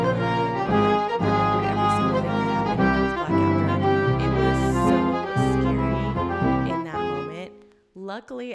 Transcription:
Already playing: A#1 A#2 C#3 F3 A#3 C#4 F4
0.04 C4 C5
0.17 A#3 A#4
0.56 G4
0.60 G3
0.68 G#1 G#2 F3 G#3 C4 F4 G4 G#4
1.08 A#3 A#4
1.19 G#1 G#2 F3 G#3 C4 F4 G#4 G5
1.23 G5
1.61 G3 G4
1.73 G#3 G#4
1.97 G#1 G#2 F3 G#3 C4 F4 G4
2.13 C4 C5
2.26 A#3 A#4
2.51 A#1
2.58 A1
2.64 A#1 G#3 G#4
2.71 B1
2.76 C2 C3 E3 G3 C4 E4 G4
3.16 F3 F4
3.27 G1 G2 E3 G3 C4 E4
3.31 E3 E4 G4
3.68 F3 F4
3.81 G3 G4
4.05 C2 C3 E3 G3 C4 E4
4.09 G4
4.20 G#3 G#4
4.34 G3 G4
4.73 F3 F4
4.84 F2 F3 G#3 C4 F4 G#4
5.12 G#3 G#4
5.25 G3 G4
5.35 C2 C3 G#3 C4 G#4
5.64 F3 F4
5.77 E3 E4
6.15 F2 F3 G#3 C4 F4 G#4
6.29 G3 G4
6.41 C2 C3 E3 A#3 C4 E4 G4
6.68 E3 E4
6.93 F2 G#3 C4 F4 G#4

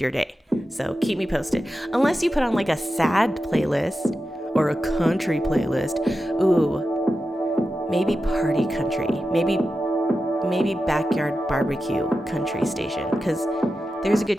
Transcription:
0.52 E4, kick, tambourine
0.71 A4 D5
0.77 tambourine
0.91 snare
1.02 F#5, kick, snare, tambourine
1.27 tambourine
1.53 kick, tambourine
1.78 tambourine
2.02 kick, snare, tambourine
2.28 snare, tambourine
2.43 snare
2.53 kick, open hi-hat
2.79 tambourine
3.04 kick, snare, tambourine
3.29 tambourine
3.54 kick, tambourine
3.79 tambourine
4.05 kick, snare, tambourine
4.31 tambourine
4.44 snare
4.55 kick, tambourine
4.80 tambourine
4.94 snare
5.05 kick, snare, tambourine
5.30 tambourine
5.56 kick, tambourine
5.81 tambourine
6.06 kick, snare, tambourine
6.32 snare, tambourine
6.46 snare
6.57 kick, open hi-hat
6.83 tambourine
7.07 kick, snare, tambourine
7.32 tambourine
7.58 kick, tambourine
7.83 tambourine
8.08 kick, snare, tambourine
8.33 tambourine
8.48 snare
8.58 kick, tambourine
8.84 open hi-hat, tambourine
8.98 snare
9.09 kick, snare, tambourine
9.34 open hi-hat, tambourine
9.59 kick, tambourine
9.84 open hi-hat, tambourine
10.09 kick, snare, tambourine
10.35 snare, open hi-hat, tambourine
10.49 snare
10.60 kick, open hi-hat
10.85 open hi-hat, tambourine
11.10 kick, snare, tambourine
11.36 open hi-hat, tambourine
11.61 kick, tambourine
11.86 open hi-hat, tambourine
12.11 kick, snare, tambourine
12.37 open hi-hat, tambourine
12.51 snare
12.62 kick, tambourine
12.87 open hi-hat, tambourine
13.01 snare
13.12 kick, snare, tambourine
13.37 open hi-hat, tambourine
13.62 kick, tambourine
13.88 open hi-hat, tambourine
14.13 kick, snare, tambourine

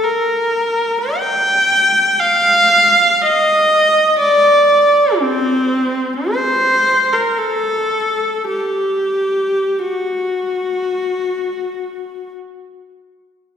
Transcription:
0.04 A#4
1.17 G5
2.20 F5
3.21 D#5
4.20 D5
5.19 C4
6.33 C5
7.12 A#4
7.38 A4
8.48 G4
9.79 F#4

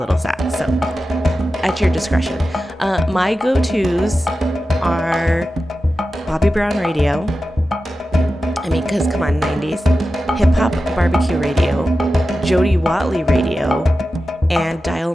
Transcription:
0.10 bombo low, cowbell, djembe slap
0.24 cowbell, high conga, djembe tone
0.39 djembe tone, low conga, djembe bass
0.53 bombo rim, cowbell, djembe slap
0.68 bombo low, high conga, djembe bass
0.82 bombo rim, cowbell, djembe slap, high conga
0.97 djembe slap
1.10 cowbell, djembe tone
1.12 djembe tone
1.25 bombo low, cowbell, djembe slap, high conga, low conga, djembe bass
1.39 bombo rim, djembe slap, high conga, djembe bass
1.54 cowbell, djembe slap
1.69 bombo rim, djembe slap, high conga
1.82 bombo rim, bombo low, cowbell, djembe slap, djembe tone
1.98 cowbell, djembe slap, high conga, djembe tone
2.11 djembe slap, djembe bass, low conga
2.13 djembe bass
2.26 cowbell, djembe slap
2.28 djembe slap
2.40 bombo rim, bombo low, djembe slap, high conga
2.55 bombo rim, cowbell, high conga
2.70 djembe slap
2.83 cowbell, djembe tone
2.98 bombo low, cowbell, djembe bass, low conga
3.12 djembe slap, high conga
3.26 cowbell, djembe slap
3.41 bombo rim
3.55 bombo low, cowbell, djembe slap, djembe tone
3.69 cowbell, djembe tone, high conga
3.83 djembe slap, djembe bass, low conga
3.98 bombo rim, cowbell, djembe slap, djembe tone
4.13 bombo low, high conga
4.27 bombo rim, cowbell, djembe slap, high conga
4.41 djembe slap, djembe tone
4.55 cowbell, djembe tone
4.70 bombo low, cowbell, djembe slap, low conga, djembe bass
4.85 djembe slap, high conga, djembe tone
4.99 cowbell, djembe slap
5.12 bombo rim, djembe slap
5.27 bombo low, cowbell, djembe slap
5.41 cowbell, high conga, djembe tone
5.56 low conga, djembe bass
5.70 bombo rim, cowbell, djembe slap
5.84 bombo low, high conga
5.99 bombo rim, cowbell, high conga
6.13 djembe slap
6.27 cowbell, djembe tone
6.42 bombo low, cowbell, low conga, djembe bass
6.57 djembe slap, high conga
6.71 cowbell, djembe slap
6.85 bombo rim
6.99 bombo low, cowbell, djembe slap
7.13 cowbell, high conga, djembe tone
7.28 djembe slap, djembe bass, low conga
7.42 bombo rim, cowbell, djembe slap
7.57 bombo low, high conga
7.71 bombo rim, cowbell, high conga
7.85 djembe slap
8.00 cowbell, djembe tone
8.13 bombo low, cowbell, djembe tone, low conga, djembe bass
8.29 high conga
8.42 bombo rim, cowbell, high conga, djembe tone
8.57 bombo rim, high conga
8.71 bombo low, cowbell, djembe slap, djembe tone
8.85 cowbell, high conga, djembe tone
9.00 djembe tone, low conga, djembe bass
9.14 cowbell, djembe tone, low conga, djembe bass
9.28 bombo low, low conga, djembe bass
9.42 bombo rim, cowbell, djembe slap, low conga, djembe bass
9.56 djembe slap, high conga
9.71 cowbell, djembe slap, high conga
9.86 bombo low, cowbell, djembe tone, low conga, djembe bass
10.00 djembe slap, high conga
10.14 cowbell, djembe slap
10.28 bombo rim, djembe tone
10.43 bombo low, cowbell, djembe slap, djembe bass
10.57 cowbell, djembe tone, high conga
10.72 djembe slap, djembe bass, low conga
10.86 cowbell, djembe slap
11.00 bombo low, djembe tone
11.14 bombo rim, cowbell, high conga, djembe bass
11.29 djembe slap, djembe tone
11.43 cowbell, djembe slap, djembe tone
11.57 bombo low, cowbell, djembe slap, low conga, djembe bass
11.71 djembe slap, high conga, djembe tone
11.86 cowbell, djembe bass
12.00 bombo rim, djembe tone
12.14 bombo low, cowbell, djembe slap
12.29 cowbell, djembe slap, djembe tone, high conga
12.43 djembe tone, low conga, djembe bass
12.57 bombo rim, cowbell, djembe slap, djembe bass
12.71 bombo low, high conga
12.86 bombo rim, cowbell, high conga
13.00 djembe slap, djembe tone
13.15 cowbell, djembe tone
13.28 bombo low, cowbell, djembe tone, djembe bass, low conga
13.35 djembe tone
13.43 djembe slap, high conga
13.57 cowbell, djembe slap
13.64 djembe tone
13.71 bombo rim
13.85 bombo low, cowbell, djembe slap
13.99 cowbell, djembe tone, high conga
14.13 djembe bass, low conga
14.28 bombo rim, cowbell, djembe slap
14.42 bombo low, high conga
14.56 bombo rim, cowbell, high conga
14.71 djembe slap
14.85 cowbell, djembe tone

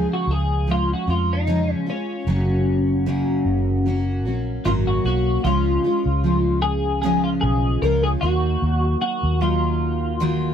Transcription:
Already playing: C#3 F3 G#3 C#4 F4
0.13 F#4
0.27 C#2 G#4
0.67 F3 G#3 C#4 F4
0.71 F4
0.93 F#4
1.07 F2 G#3 C#4 F4
1.33 D#4
1.47 C#3 F3 G#3 C#4 F4
1.73 C#4
1.86 G#3 C#4 F4
2.27 F#1 F#2 C#3 F#3 A#3 C#4 F#4
3.06 F#2 C#3 F#3 A#3 C#4 F#4
3.46 F#1
3.86 F#3 A#3 C#4 F#4
4.25 A#1 F#3 A#3 C#4 F#4
4.65 G#1 F#2 C#3 F#3 A#3 C#4 F4 F#4
4.87 F#4
5.05 B1 F#3 A#3 C#4 F#4
5.44 C#2 C#3 F3 G#3 C#4 F4
5.84 G#3 C#4 F4
6.06 C#2
6.24 F3 G#3 C#4 F4
6.62 G#4
7.02 C#3 F3 G#3 C#4 F4 G#4
7.24 F4
7.41 B1 G#4
7.82 C#2 F3 G#3 C#4 F4 A#4
8.03 G#4
8.21 D#2 D#3 F#3 A#3 D#4 F#4
8.62 D#2
9.02 F#4
9.23 D#2
9.41 F#3 A#3 D#4 F4
10.20 D#3 F#3 A#3 D#4 F4

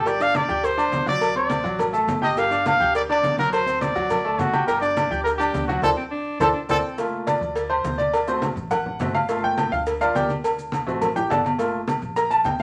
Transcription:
Already playing: G1
0.06 G3 G4 D5 G5, cowbell, high conga, low agogo, maracas
0.20 D4 D5 F5 D6, high conga, maracas
0.34 D5, cowbell, high conga, low timbale, low agogo, maracas
0.48 D2 G4 G5 G6, high conga, maracas
0.63 C5, cowbell, high conga, low agogo, maracas
0.77 D4 D5 D6, high conga, low agogo, maracas
0.92 D2, cowbell, high conga, low timbale, maracas
1.06 F#3 F#4 D5 F#5, high conga, low agogo, maracas
1.21 cowbell, high conga, low agogo, maracas
1.36 C4 C5 D5 C6, high conga
1.50 cowbell, high conga, low timbale, low agogo, maracas
1.64 A1 F#3 F#4 F#5, maracas
1.79 cowbell, high conga, low conga, low agogo, maracas
1.93 A3 A4 A5, high conga, maracas
2.07 G1, cowbell, high conga, low timbale, low agogo, maracas
2.22 G4 D#5 G5 G6, high conga, low agogo, maracas
2.37 G3 G4 F5 G5, cowbell, high conga, low agogo, maracas
2.51 D4 D5 D6, high conga, maracas
2.66 F5, cowbell, high conga, low timbale, low agogo, maracas
2.80 D2 G4 G5 G6, high conga, maracas
2.95 D5, cowbell, high conga, low agogo, maracas
3.09 D4 D5 D6, high conga, low agogo
3.23 D2, cowbell, high conga, low timbale, maracas
3.38 F#3 F#4 A#4 F#5, high conga, low agogo, maracas
3.53 C5, cowbell, high conga, low agogo, maracas
3.66 C4 C5 C6, high conga, maracas
3.81 D5, cowbell, high conga, low timbale, low agogo, maracas
3.95 D2 F#3 F#4 F#5, maracas
4.10 cowbell, high conga, low conga, low agogo, maracas
4.24 A3 A4 A5, high conga
4.38 G1 F#4, cowbell, high conga, low timbale, low agogo, maracas
4.53 G4 G5 G6, high conga, low agogo, maracas
4.67 G3 G4 A#4 G5, cowbell, high conga, low agogo, maracas
4.81 D4 D5 D6, high conga, maracas
4.97 cowbell, high conga, low timbale, low agogo, maracas
5.11 D2 G4 G5 G6, high conga, maracas
5.24 A#4, cowbell, high conga, low agogo, maracas
5.38 D4 G4 D5 D6, high conga, low agogo, maracas
5.54 D2, cowbell, high conga, low timbale, maracas
5.67 F#3 F#4 F#5, high conga, low agogo, maracas
5.82 D2 A4 C5 D5, cowbell, high conga, high timbale, maracas
5.97 C4
6.11 D4
6.40 D2 D4 A4 C5 D5, cowbell, high conga, high timbale, maracas
6.53 D4
6.68 D2 C4 A4 C5 D5, cowbell, high conga, high timbale, maracas
6.98 A3 A#3 F4, cowbell, high conga, low agogo, maracas
7.13 high conga
7.27 D5, cowbell, high conga, low timbale, low agogo, maracas
7.41 D2, high conga, maracas
7.55 cowbell, high conga, low agogo, maracas
7.70 C5, high conga, low agogo
7.84 D2, cowbell, high conga, low timbale, maracas
7.98 D5, high conga, low agogo, maracas
8.13 cowbell, high conga, low agogo, maracas
8.27 A3 C4 F#4 C5, high conga, maracas
8.42 cowbell, high conga, low timbale, low agogo, maracas
8.56 A1, maracas
8.71 F#5, cowbell, high conga, low conga, low agogo, maracas
8.86 high conga, low conga
8.99 G1 A3 C4 F#4, cowbell, high conga, low timbale, low agogo, maracas
9.14 F5, high conga, low agogo, maracas
9.29 A3 A#3 F4, cowbell, high conga, low agogo, maracas
9.44 G5, high conga
9.58 cowbell, high conga, low timbale, low agogo, maracas
9.71 D2 F5, high conga, maracas
9.86 cowbell, high conga, low agogo, maracas
10.01 F4 A#4 D5 F5, high conga, low agogo, maracas
10.15 D2 G4 A#4 D5 G5, cowbell, high conga, low timbale, maracas
10.29 high conga, low agogo, maracas
10.44 cowbell, low agogo, maracas
10.58 high conga, maracas
10.72 cowbell, high conga, low timbale, low agogo, maracas
10.87 A1 A3 C4 F#4, maracas
11.01 cowbell, high conga, low conga, low agogo, maracas
11.16 G4 G5, high conga, low conga, high timbale, maracas
11.30 G1 A4 D5 F#5 A5, cowbell, high conga, low timbale, low agogo, maracas
11.45 high conga, low timbale, low agogo, maracas
11.58 A3 A#3 F4, cowbell, low agogo, maracas
11.73 high conga
11.88 cowbell, high conga, low timbale, low agogo, maracas
12.02 A#1, high conga, maracas
12.16 A#5, cowbell, high conga, low agogo, maracas
12.31 A5, high conga, low agogo, maracas
12.44 D2 G5, cowbell, high conga, low timbale, maracas
12.59 maracas

